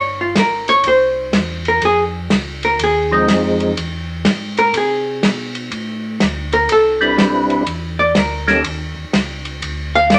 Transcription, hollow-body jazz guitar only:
0.00 0.20 C#5 medium
0.21 0.36 F4 soft
0.39 0.69 A#4 medium
0.69 0.84 C#5 loud
0.88 1.63 C5 medium
1.68 1.83 A#4 medium
1.85 2.03 G#4 medium
2.65 2.80 A#4 medium
2.84 3.58 G#4 medium
4.59 4.74 A#4 loud
4.77 5.53 G#4 medium
6.53 6.69 A#4 medium
6.72 7.48 A4 medium
7.99 8.15 D5 medium
8.19 8.94 A#4 medium
9.95 10.11 F5 loud
10.14 10.19 D5 medium

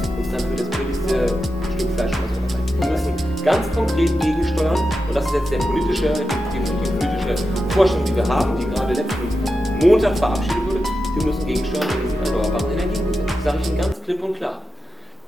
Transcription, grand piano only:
0.00 1.75 E5 loud
2.82 3.83 F5 loud
4.21 4.77 G#5 medium
4.75 5.23 A#5 loud
5.25 5.62 C6 loud
5.60 6.27 A#5 loud
6.30 7.03 G#5 medium
7.01 8.02 F#5 medium
8.77 9.48 G5 medium
9.47 10.54 G#5 loud
10.50 10.58 A#5 loud
10.84 11.50 B5 loud

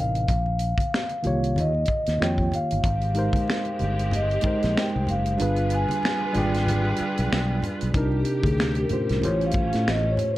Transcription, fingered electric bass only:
0.00 0.25 A1 loud
0.29 0.73 A#1 medium
1.26 1.53 C2 medium
1.58 1.85 D#2 loud
2.08 2.19 D#2 medium
2.21 2.49 F2 medium
2.72 2.83 G1 medium
2.85 3.28 G#1 medium
3.82 4.37 G1 medium
4.45 muted fingered electric bass stroke soft
4.64 4.75 A#1 loud
4.96 5.07 C2 loud
5.09 5.36 F#1 medium
5.41 5.84 G1 loud
6.37 6.92 G#1 medium
7.01 muted fingered electric bass stroke soft
7.19 7.30 B1 medium
7.32 7.60 B1 medium
7.83 7.94 B1 medium
7.95 8.23 C2 medium
8.45 8.85 D2 medium
8.92 muted fingered electric bass stroke soft
9.11 9.21 C2 medium
9.24 9.51 A1 loud
9.55 9.71 A1 medium
9.74 9.85 A2 medium
9.88 10.15 A1 medium

